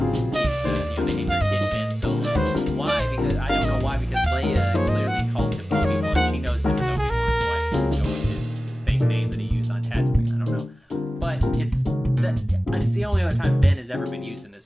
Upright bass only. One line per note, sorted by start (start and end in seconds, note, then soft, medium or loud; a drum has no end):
0.00 0.13 G#1 medium
0.13 0.31 A#1 medium
0.33 muted upright bass stroke soft
0.44 0.75 C2 medium
0.77 1.08 D#2 medium
1.09 1.39 F2 medium
1.41 1.71 G2 medium
1.72 2.02 A2 medium
2.03 2.34 A#2 medium
2.35 2.53 D#2 medium
2.55 muted upright bass stroke soft
2.67 2.97 D2 medium
2.98 3.29 A#1 medium
3.29 3.60 G1 medium
3.61 3.92 A1 loud
3.92 4.23 A#1 medium
4.23 4.54 D#2 medium
4.55 4.86 F#2 medium
4.87 5.18 G#2 medium
5.18 5.50 A#2 medium
5.51 5.81 F#2 medium
5.81 6.12 F2 loud
6.13 6.44 D#2 medium
6.46 6.77 C#2 medium
6.77 7.08 C2 medium
7.10 7.40 A#1 medium
7.40 7.71 D#2 medium
7.72 8.03 C#2 loud
8.24 8.36 A2 medium
8.37 8.84 A#2 medium
8.88 9.02 C3 loud
9.02 9.31 A#2 medium
9.32 9.50 A2 medium
9.51 9.91 A#2 medium
9.94 10.13 C3 medium
10.14 10.55 A#2 medium
11.22 11.40 C3 medium
11.41 11.52 A2 medium
11.53 11.72 A#2 medium
11.72 11.84 C3 medium
11.86 12.04 C#3 medium
12.05 12.17 C3 medium
12.17 12.35 A#2 medium
12.36 12.48 G#2 medium
12.49 12.67 F#2 medium
12.67 12.79 G#2 medium
12.80 12.99 A#2 medium
13.00 13.11 C#2 soft
13.12 13.30 F2 medium
13.30 13.42 A#2 medium
13.43 13.62 C3 medium
13.63 13.70 F#2 loud